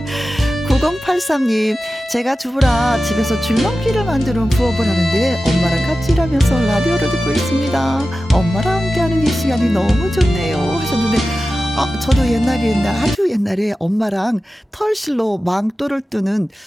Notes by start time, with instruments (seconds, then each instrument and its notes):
Already playing: fretless electric bass G1, grand piano G3 D4 A#4, steel-string acoustic guitar G3 A#3 A#4
0.07 steel-string acoustic guitar D4, grand piano A#4, closed hi-hat
0.38 fretless electric bass G1, steel-string acoustic guitar A#3, grand piano D4, violin D5, kick, closed hi-hat
0.70 violin C#5, kick, crash
1.66 violin E5
2.61 fretless electric bass D2, grand piano D3, steel-string acoustic guitar F3, violin D5, violin section A5, kick, crash
2.92 steel-string acoustic guitar C4, grand piano F4, ride
3.24 steel-string acoustic guitar D4, grand piano A4, ride
3.56 fretless electric bass A1, grand piano F4, steel-string acoustic guitar A4, violin C5, snare, ride
3.88 grand piano A3, steel-string acoustic guitar D4, ride
4.19 steel-string acoustic guitar C4, grand piano F4, ride
4.50 fretless electric bass F2, grand piano F3, steel-string acoustic guitar F3, violin E5, violin section C6, kick, ride
4.82 steel-string acoustic guitar C4, grand piano E4, ride
5.13 steel-string acoustic guitar E4, grand piano A4, ride
5.44 fretless electric bass C2, grand piano E4, steel-string acoustic guitar A4, violin E5, snare, ride
5.76 grand piano C4, steel-string acoustic guitar E4, ride
6.07 steel-string acoustic guitar C4, grand piano E4, kick, ride
6.39 fretless electric bass A#1, steel-string acoustic guitar F3, grand piano A#3, violin D5, violin section D6, kick, ride
6.72 steel-string acoustic guitar F3, grand piano A4, ride
7.03 steel-string acoustic guitar A3, grand piano F4, ride
7.34 fretless electric bass F2, steel-string acoustic guitar D4, grand piano A4, violin C5, snare, ride
7.67 steel-string acoustic guitar A3, grand piano F4, ride
7.98 steel-string acoustic guitar F3, grand piano A4, violin section C6, ride
8.29 fretless electric bass A1, steel-string acoustic guitar E3, grand piano A3, violin E5, violin section C#6, kick, ride
8.62 steel-string acoustic guitar E3, grand piano A4, ride
8.92 steel-string acoustic guitar A3, grand piano E4, violin section C#6, ride
9.26 fretless electric bass E2, steel-string acoustic guitar C#4, grand piano A4, violin E5, snare, ride
9.57 steel-string acoustic guitar A3, grand piano E4, violin C#5, ride
9.89 steel-string acoustic guitar E3, grand piano A4, kick, ride
10.21 fretless electric bass G1, steel-string acoustic guitar F3, grand piano G3, violin F5, violin section D6, kick, ride
10.52 steel-string acoustic guitar F3, grand piano F4, violin G5, ride
10.84 steel-string acoustic guitar A#3, grand piano A#4, ride
11.15 fretless electric bass D2, steel-string acoustic guitar D4, grand piano F4, violin F5, snare, ride
11.47 steel-string acoustic guitar A#3, grand piano D4, violin G5, ride
11.79 steel-string acoustic guitar F3, grand piano F4, ride
12.11 fretless electric bass D2, grand piano D3, steel-string acoustic guitar F3, violin F5, violin section A5, kick, ride
12.42 steel-string acoustic guitar F3, grand piano D4, ride
12.74 steel-string acoustic guitar A3, grand piano F4, ride
13.05 fretless electric bass A1, steel-string acoustic guitar D4, grand piano D4, violin D5, snare, ride